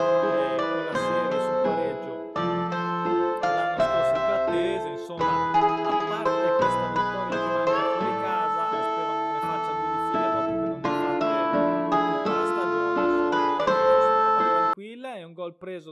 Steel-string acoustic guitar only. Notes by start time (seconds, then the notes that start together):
Already playing: E3
0.22 E4 G#4
0.92 B2
1.64 E4 G#4 B4
2.37 F3
3.05 F4 A4 C5
3.78 C3
4.47 F4 A4 C5
5.19 E3
5.89 E4
6.59 B2
7.30 E4
8.00 A3
8.72 E4 A4 E5
9.43 E3
10.14 E4 A4 E5
10.84 D3
11.53 F3 A3 D4
12.25 A3
12.96 D4 F4 A4
13.67 A3
14.39 E4 A4 C5